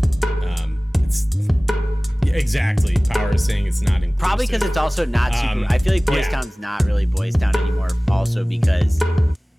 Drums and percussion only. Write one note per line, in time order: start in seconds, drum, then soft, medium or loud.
0.03 kick medium
0.03 closed hi-hat soft
0.13 closed hi-hat soft
0.22 cross-stick loud
0.22 closed hi-hat medium
0.57 closed hi-hat medium
0.95 kick loud
0.95 closed hi-hat medium
1.32 closed hi-hat medium
1.50 kick medium
1.68 cross-stick loud
1.68 closed hi-hat medium
2.04 closed hi-hat medium
2.23 kick medium
2.40 closed hi-hat medium
2.78 kick medium
2.78 closed hi-hat medium
2.87 closed hi-hat medium
2.96 kick medium
2.96 closed hi-hat soft
3.05 closed hi-hat soft
3.14 cross-stick loud
3.14 closed hi-hat medium
3.33 kick medium
3.50 closed hi-hat medium
3.87 kick loud
3.87 closed hi-hat medium
4.24 closed hi-hat medium
4.61 cross-stick loud
4.61 closed hi-hat medium
4.97 closed hi-hat medium
5.15 kick medium
5.33 closed hi-hat medium
5.70 kick loud
5.70 closed hi-hat medium
5.79 closed hi-hat medium
5.88 kick medium
5.88 closed hi-hat medium
5.97 closed hi-hat soft
6.07 cross-stick loud
6.07 closed hi-hat medium
6.42 closed hi-hat medium
6.80 kick loud
6.80 closed hi-hat medium
7.17 closed hi-hat medium
7.35 kick medium
7.53 cross-stick loud
7.53 closed hi-hat medium
7.89 closed hi-hat medium
8.08 kick medium
8.26 closed hi-hat medium
8.63 kick medium
8.63 closed hi-hat medium
8.81 kick medium
9.00 cross-stick loud
9.00 closed hi-hat medium
9.18 kick medium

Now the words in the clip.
um, it's yeah, exactly. Power is saying it's not inclusive. Probably because it's also not super. Um, I feel like Boys yeah. Town's not really Boys Town anymore. Also because,